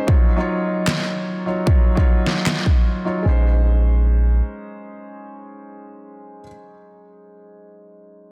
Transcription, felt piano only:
Already playing: G#3 D#4 C5
0.07 F#3 D#4 F4 C#5
0.36 F#3 D#4 F4 C#5
1.46 F#3 D#4 F4 C#5
1.66 F#3 D#4 F4 C#5
1.95 F#3 D#4 F4
1.99 C#5
3.05 F#3 D#4 F4 C#5
3.23 G#3 C#4 D#4
3.29 C5

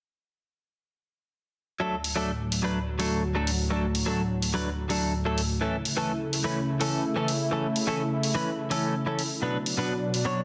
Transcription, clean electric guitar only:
1.80 F#3 A3 D4 A4
2.16 F#3 A3 D4 A4
2.63 F#3 A3 D4 B4
2.99 F#3 A3 D4 A4
3.35 F#3 A3 D4 A4
3.70 F#3 A3 D4 A4
4.06 F#3 A3 D4 A4
4.54 F#3 A3 D4 B4
4.89 F#3 A3 D4 A4
5.25 F#3 A3 D4 A4
5.61 E3 A3 C#4 A4
5.97 E3 A3 C#4 A4
6.44 E3 A3 C#4 B4
6.80 E3 A3 C#4 A4
7.16 E3 A3 C#4 A4
7.51 E3 A3 C#4 A4
7.87 E3 A3 C#4 A4
8.35 E3 A3 C#4 B4
8.70 E3 A3 C#4 A4
9.06 E3 A3 C#4 A4
9.42 B2 F#3 B3 D4 B4
9.77 B2 F#3 B3 D4 B4
10.25 B2 F#3 B3 D4 C#5

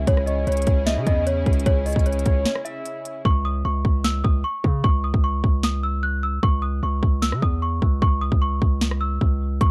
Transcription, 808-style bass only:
0.07 C#2
0.47 C#2
0.67 C#2
0.97 C#3
1.07 E2
1.46 C#2
1.66 C#2
1.96 C#2
2.26 C#2
3.25 C#2
3.65 C#2
3.85 C#2
4.24 C#2
4.64 C#3
4.84 C#2
5.14 C#2
5.44 C#2
6.43 C#2
6.83 C#2
7.03 C#2
7.32 C#3
7.42 E2
7.82 C#2
8.02 C#2
8.32 C#2
8.62 C#2
9.21 C#2
9.61 C#2

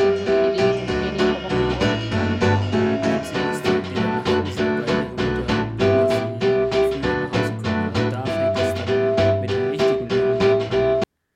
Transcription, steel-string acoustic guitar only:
0.26 G3 B3 E4 G4
0.58 G3 B3 E4 G4
0.87 D3 F#3 A3 D4 F#4 B4
1.18 D3 F#3 A3 D4 F#4 B4
1.49 D3 F#3 A3 D4 F#4 B4
1.80 D3 F#3 A3 D4 F#4 B4
2.11 D3 F#3 A3 D4 F#4 B4
2.41 D3 F#3 A3 D4 F#4 B4
2.72 C#3 E3 A3 C#4 F#4
3.03 C#3 E3 A3 C#4 F#4
3.33 D3 F#3 A3 D4 F#4 B4
3.65 D3 F#3 A3 D4 F#4 B4
3.96 D3 F#3 A3 D4 F#4 B4
4.26 D3 F#3 A3 D4 F#4 B4
4.57 D3 F#3 A3 D4 F#4 B4
4.87 D3 F#3 A3 D4 F#4 B4
5.17 D3 F#3 A3 D4 F#4 B4
5.48 D3 F#3 A3 D4 F#4 B4
5.80 G3 B3 E4 G4
6.10 G3 B3 E4 G4
6.41 G3 B3 E4 G4
6.72 G3 B3 E4 G4
7.03 D3 F#3 A3 D4 F#4 B4
7.34 D3 F#3 A3 D4 F#4 B4
7.65 D3 F#3 A3 D4 F#4 B4
7.95 D3 F#3 A3 D4 F#4 B4
8.26 G3 B3 E4 G4
8.58 G3 B3 E4 G4
8.87 G3 B3 E4 G4
9.17 G3 B3 E4 G4
9.48 G3 B3 E4 G4
9.79 G3 B3 E4 G4
10.10 G3 B3 E4 G4
10.40 G3 B3 E4 G4
10.71 G3 B3 E4 G4

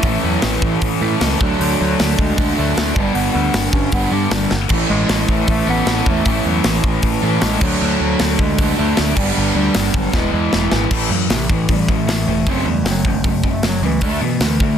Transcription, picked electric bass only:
0.03 A1
0.23 E2
0.43 A1
0.62 A1
0.82 A1
1.01 A2
1.21 C#2
1.41 D2
1.60 D2
1.81 D2
2.00 D2
2.19 D2
2.38 D2
2.58 D2
2.78 D2
2.96 G1
3.14 G1
3.35 D2
3.54 G1
3.73 G1
3.92 G1
4.11 G2
4.31 G1
4.52 G1
4.70 A1
4.90 A1
5.10 A1
5.28 A1
5.48 A1
5.67 A1
5.86 A1
6.07 E2
6.26 A1
6.45 E2
6.65 A1
6.83 A1
7.03 A1
7.23 A2
7.42 A1
7.61 D2
7.81 D2
8.00 D2
8.21 D2
8.39 D2
8.59 D2
8.79 D2
8.99 D2
9.16 G1
9.37 G1
9.55 D2
9.75 G1
9.94 G1
10.14 E1
10.33 E2
10.53 E1
10.72 G#1
10.91 A1
11.09 F#2
11.30 A1
11.50 A1
11.69 A1
12.07 A1
12.26 E1
12.47 F#1
12.65 E2
12.84 F#1
13.05 F#1
13.24 F#1
13.62 F#1
13.82 C#2
14.01 D2
14.21 B2
14.40 D2
14.60 D2

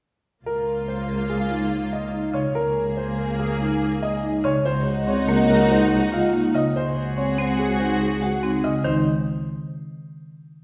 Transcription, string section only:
0.45 A#3 F4
2.55 A#3 G#4
4.66 D#4 F#4
6.75 F#4 G#4

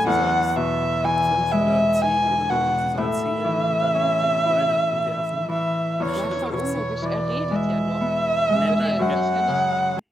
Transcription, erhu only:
0.07 F#5
0.49 F#5
0.56 E5
1.04 G#5
1.52 E5
2.01 G#5
2.49 F#5
2.97 E5
5.52 E5
6.02 C#5
6.55 C#5
7.05 D5
7.55 E5
9.01 F#5

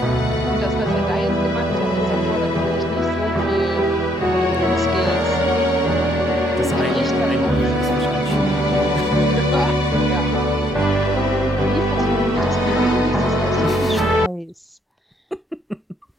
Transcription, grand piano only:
Already playing: B1 B2 B3 F#4
0.02 B1 B2
0.44 B3 F#4
0.85 E1 E2
1.28 B3 E4
1.71 E1 E2
2.14 B3 E4
2.55 E1 E2
2.97 B3 E4
3.35 E1 E2
3.78 B3 E4
4.21 E1 E2
4.63 A#3 C#4 F#4
5.05 E1 E2
5.46 A#3 C#4 F#4
5.86 E1 E2
6.28 A#3 C#4 F#4
6.70 E1 E2
7.08 A#3 C#4 F#4
7.47 D2 D3
7.89 B3 D4 F#4
8.31 D2 D3
8.71 B3 D4 F#4
9.11 D2 D3
9.54 B3 D4 F#4
9.93 D2 D3
10.34 B3 D4 F#4
10.75 G1 G2
11.16 B3 E4 G4
11.58 G1 G2
11.97 B3 E4 G4
12.37 F#1 F#2
12.76 B3 D#4 A4
13.14 F#1 F#2
13.57 B3 D#4 A4
13.96 E1 E2

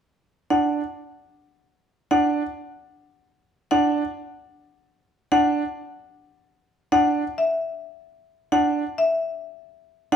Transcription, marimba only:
0.50 F#5
2.11 F#5
3.71 F#5
5.32 F#5
6.92 F#5
7.38 E5
8.52 F#5
8.98 E5
10.12 F#5

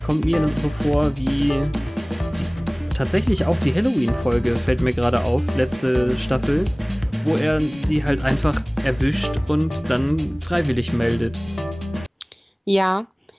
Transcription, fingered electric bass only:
0.33 A1
0.70 A1
1.17 A1
1.50 A1
1.86 E2
2.20 E1
2.57 E1
3.03 E1
3.37 E2
3.74 E1
4.08 E1
4.44 E1
4.91 E1
5.25 E2
5.62 E1
5.95 A1
6.32 A1
6.79 A1
7.13 A2
7.49 A1
7.84 A1
8.19 A1
8.66 A1
9.00 A1
9.37 E2
9.70 E1

